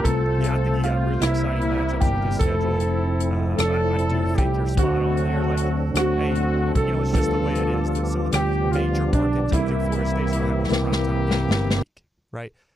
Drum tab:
HH |x-x-x-x-x-x-|x-x-x-x-x-x-|x-x-x-x-x-x-|x-x-x-x-x-x-|
SD |------r-----|------r-----|------r-----|------r-----|
BD |o---------o-|o---------o-|o---------o-|o---------o-|

HH |x-x-x-------|
SD |------oo-ooo|
BD |o-----------|